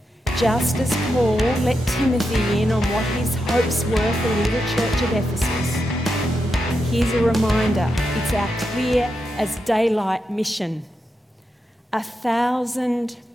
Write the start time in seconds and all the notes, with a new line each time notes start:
0.27 E1 E2 B2, kick, open hi-hat
0.43 E1 E2 B2
0.60 E1 E2 B2
0.75 E1 E2 B2
0.91 G1 G2 D3, snare, open hi-hat
1.07 E1 E2 B2
1.39 E1 E2 B2, kick
1.55 E1 E2 B2, open hi-hat
1.87 B1 B2 F#3, kick
2.03 E1 E2 B2
2.20 snare, open hi-hat
2.34 A#1 A#2 F3, kick
2.50 E1 E2 B2
2.68 snare
2.82 B1 B2 F#3 B3, kick, open hi-hat
3.15 E1 E2 B2
3.47 E2 E3 B3, snare, open hi-hat
3.63 E1 E2 B2
3.96 E1 E2 B2 E3, kick, snare
4.13 open hi-hat
4.44 A1 A2 E3 A3, kick
4.77 snare, open hi-hat
4.93 E1 E2 B2, kick
5.09 E1 E2 B2
5.42 E1 E2 B2, kick, crash
5.57 E1 E2 B2
5.74 E1 E2 B2
5.90 E1 E2 B2
6.06 G1 G2 D3, snare, open hi-hat
6.23 E1 E2 B2
6.54 E1 E2 B2, kick, snare
6.70 E1 E2 B2, open hi-hat
7.02 B1 B2 F#3, kick
7.18 E1 E2 B2
7.34 snare, open hi-hat
7.50 A#1 A#2 F3, kick
7.66 E1 E2 B2
7.98 D2 D3 A3 D4, kick, open hi-hat
8.29 E1 E2 B2, kick
8.45 A1 A2 E3 A3
8.62 snare, open hi-hat
8.93 D2 D3 A3 D4, kick
9.25 open hi-hat
9.56 G1 G2 D3 G3, kick
9.88 A1 A2 E3 A3, snare
10.06 snare
10.21 snare
10.36 E1 E2 B2, snare